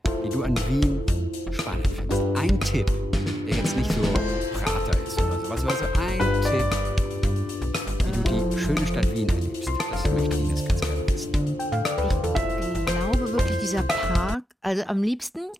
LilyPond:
<<
  \new Staff \with { instrumentName = "Grand piano" } { \time 4/4 \key f \lydian \tempo 4 = 117 r1 | r1 | c''4 a'4 a'4 c''4 | b'8 d''2. r8 |
r1 | r1 | e''4 c''4 c''4 e''4 | }
  \new Staff \with { instrumentName = "FM electric piano" } { \time 4/4 \key f \lydian << { r1 | r1 | r1 | r1 |
r2 r8. c'''16 a''16 f''8 r16 | r2 r8 g''16 f''16 d''16 b'16 c''16 a'16~ | a'16 r2. r8. | } \\ { <e' f' a' c''>1 | <d' f' g' b'>1 | <e' f' a' c''>1 | <d' f' g' b'>1 |
<e' f' g' a' c''>2.~ <e' f' g' a' c''>8 <d' f' a' c''>8~ | <d' f' a' c''>2.~ <d' f' a' c''>8 r8 | <e' f' a'>1 | } >> }
  \new Staff \with { instrumentName = "FM electric piano" } { \clef bass \time 4/4 \key f \lydian r1 | g,4. r2 r8 | r1 | g,4. r2 r8 |
r2. r8 d8~ | d4 r2. | r1 | }
  \new Staff \with { instrumentName = "FM bass" } { \clef bass \time 4/4 \key f \lydian f,,16 r8 g,,16 f,,8 f,,8 f,8 r16 f,,16 r16 a,,16 f,,16 ges,,16 | g,,16 r8 a,,16 g,,8 g,,8 g,8 r16 g,,16 r16 b,,16 ees,,16 e,,16 | f,,8. g,,16 f,,8 r8 f,8 r16 c,16 r16 f,,16 f,,16 ges,,16 | g,,8. a,,16 g,,8 r8 g,8 r16 b,,16 r16 g,,16 ees,,16 e,,16 |
f,,8. g,,16 f,,8 r8 f,8 r16 c,16 r16 f,,16 d,16 des,16 | d,8. f,16 d,8 r8 d8 r16 a,16 r16 d,16 ees,16 e,16 | f,,8. g,,16 f,,8 r8 f,8 r16 c,16 r16 f,,16 f,,16 ges,,16 | }
  \new DrumStaff \with { instrumentName = "Drums" } \drummode { \time 4/4 <hh bd>8 hh8 <hh ss>8 <hh bd>8 <hh bd>8 hh8 <hh ss>8 <hh bd>8 | hh8 hh16 bd16 <hh ss>8 <hh bd>8 <bd sn>16 sn8 sn16 sn8 sn16 sn16 | <cymc bd>16 hh16 hh16 hh16 <hh ss>16 hh16 <hh bd>16 hh16 <hh bd>16 hh16 hh16 hh16 <hh ss>16 hh16 <hh bd>16 hh16 | hh16 hh16 hh16 hh16 <hh ss>16 hh16 <hh bd>16 hh16 <hh bd>16 hh16 hh16 hh16 <hh ss>16 hh16 <hh bd>16 hh16 |
<hh bd>16 hh16 hh16 hh16 <hh ss>16 hh16 <hh bd>16 hh16 <hh bd>16 hh16 hh16 hh16 <hh ss>16 hh16 <hh bd>16 hh16 | hh16 hh16 hh16 <hh bd>16 <hh ss>16 hh16 <hh bd>16 hh16 <hh bd>16 hh16 hh16 hh16 <hh ss>16 hh16 <hh bd>16 hh16 | <hh bd>16 hh16 hh16 hh16 <hh ss>16 hh16 <hh bd>16 hh16 <hh bd>16 hh16 hh16 hh16 <hh ss>16 hh16 <hh bd>16 hh16 | }
>>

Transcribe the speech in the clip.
die du an Wien spannend findest. Ein Tipp, der jetzt nicht so Prater ist oder sowas, aber so ein Tipp, wie du die schöne Stadt Wien erlebst. Das möchte Ines ganz gerne wissen. Glaube wirklich, dieser Park, also am liebsten